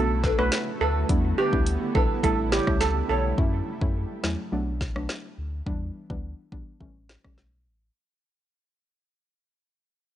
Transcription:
Already playing: B1 D3 A3 B3 D4 F#4
0.23 D4 A4 B4, kick, snare
0.38 B1 A3 B3 D4 F#4 B4, cross-stick
0.52 snare, closed hi-hat
0.80 D2 D4 A4 B4
1.09 E2 G3 B3 D4 E4, kick, closed hi-hat
1.38 D4 G4 B4
1.53 D2 G3 B3 D4 E4, kick
1.66 closed hi-hat
1.95 B1 G3 B3 D4 E4 G4 A4 B4, kick
2.23 A1 C#3 G3 A3 C#4 E4 A4, kick, closed hi-hat
2.52 E4 G4 C#5, snare
2.67 C#2 G3 A3 C#4 E4, kick, cross-stick
2.81 A4, snare, closed hi-hat
3.09 B1 E4 G4 A4 C#5
3.38 F#2 F#3 A3 C#4 E4, kick
3.81 F#2 F#3 A3 C#4 E4, kick
4.23 E2 F#3 A3 C#4 E4, snare
4.52 B1 F#3 A3 B3 D4
4.81 kick, snare
4.96 B1 F#3 A3 B3 D4, cross-stick
5.09 snare
5.38 D2
5.66 E2 E3 G3 B3 D4, kick
6.10 D2 E3 G3 B3 D4, kick
6.52 B1 E3 G3 B3 D4, kick
6.80 A1 E3 G3 A3 C#4, kick
7.09 snare
7.24 B1 E3 G3 A3 C#4, kick, cross-stick
7.38 snare
7.67 A1

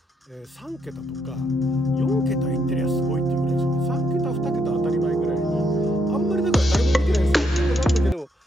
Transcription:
0.06 C#3 C4 F4
3.30 D#3 G#3
6.54 C#2 C#3 C4 F4, closed hi-hat, crash
6.74 C#2, closed hi-hat
6.95 cross-stick, closed hi-hat
7.15 closed hi-hat
7.35 snare, closed hi-hat
7.56 closed hi-hat
7.76 closed hi-hat
7.83 C#2, closed hi-hat
7.89 closed hi-hat
7.96 closed hi-hat

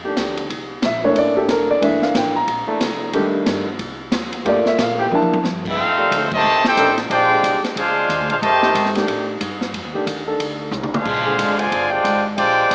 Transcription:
Already playing: F2
0.04 D#3 A3 D4 G4
0.16 D2, kick, snare, hi-hat pedal, ride
0.37 ride
0.50 C2, kick, ride
0.82 A#1 E5, kick, snare, hi-hat pedal, ride
1.03 E3 A3 A#3 D4 C#5
1.15 A1 D5, kick, ride
1.35 E3 D4 G4 A4
1.48 F1 A#4, kick, snare, hi-hat pedal, ride
1.71 D5
1.81 G1 E3 A3 A#3 D4 E5, kick, ride
2.02 F5, snare
2.14 A1 G5, kick, snare, hi-hat pedal, ride
2.36 A#5
2.47 A#1, kick, ride
2.67 E3 A3 A#3 D4, muted upright bass stroke
2.80 C2, kick, snare, hi-hat pedal, ride
3.13 F2 D#3 G3 A3 D4 G4, kick, ride
3.46 G2, kick, snare, hi-hat pedal, ride
3.79 C2, kick, ride
4.12 D#2, kick, snare, hi-hat pedal, ride
4.33 ride
4.45 G2 F3 A3 A#3 D4 F4 G4 D5, kick, ride
4.66 E5, snare
4.78 A#2, kick, snare, hi-hat pedal, ride
4.82 F5
4.98 E3 A#3 C4 G4 G5
5.11 C3 A#3 D4 E4, high tom
5.15 A5
5.22 high tom
5.31 muted upright bass stroke, high tom
5.44 G2, snare, hi-hat pedal
5.65 A3 C4 D#4 F4 A4 C5 F5, kick, crash
5.78 F2, kick
5.97 D#3 A3 G4 D5
6.11 D2, kick, hi-hat pedal, ride
6.31 C3 D#3 A3 G4 C5 D#5 A5, kick, crash
6.43 C2
6.64 C4 D#4 G4 A4 C5 G5, snare
6.77 A1 D#3 A3 D4 A4, kick, hi-hat pedal, ride
6.98 snare, ride
7.10 A#1 G#3 D4 F4 G4 C5 D5 G5, kick, ride
7.29 D3 G#3 C4 G4
7.43 C2, kick, hi-hat pedal, ride
7.63 muted upright bass stroke, snare, ride
7.76 D2 G#3 D4 F4 G#4 C5 F5, kick, ride
8.09 D#2, kick, hi-hat pedal, ride
8.20 D2
8.30 A#1 G#3 D4 F4 G#4 C5 F5, ride
8.42 F2 C3 D#3 A3 G4 C5 D#5 A5, kick, ride
8.62 D#3 A3 D#4 G4, snare
8.75 G#2, kick, hi-hat pedal, ride
8.86 snare
8.95 D#3 A3 D4 G4, snare, ride
9.08 A2, kick, ride
9.41 G2, kick, hi-hat pedal, ride
9.61 snare
9.74 F2, kick, ride
9.84 D#2
9.94 C2 D#3 A3 D4 G4
10.06 D#2, kick, hi-hat pedal, ride
10.26 D#3 A3 D4 A4
10.39 D2, kick, ride
10.71 C2, hi-hat pedal, mid tom
10.83 mid tom
10.94 G#3 D4 F4 G#4 C5 F5, mid tom
11.05 A#1, kick, crash
11.24 D3 G#3 C4 G#4
11.38 G#1, kick, hi-hat pedal, ride
11.57 D3 F3 G#3 F4 C5 D5 G#5, ride
11.72 G1, kick, ride
11.90 G#3 D4 F4 G4 C5 D5 G5
12.04 G#1, kick, hi-hat pedal, ride
12.37 A#1 G#3 D4 F4 G4 C5 D5 G5, kick, ride
12.71 C2, kick, hi-hat pedal, ride

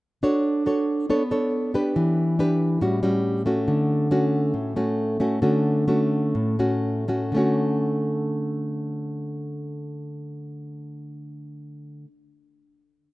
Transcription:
0.23 D4 F#4 A4 C#5
0.66 F#4 A4 C#5
1.10 B3 D4 A4 C#5
1.31 D4 A4 C#5
1.74 D4 G4 B4
1.96 E3
2.39 D4 G4 B4
2.81 A2 G3 C#4 F#4
3.03 G3 C#4 F#4
3.46 A3 C#4 F#4
3.68 D3
4.11 A3 C#4 F#4
4.54 A2
4.76 A3 C#4 F#4
5.20 A3 C#4 F#4
5.42 D3 A3 C#4 F#4
5.88 A3 C#4 F#4
6.35 A2
6.59 A3 C#4 F#4
7.08 A3 C#4 F#4
7.32 D3 A3
7.36 C#4 F#4

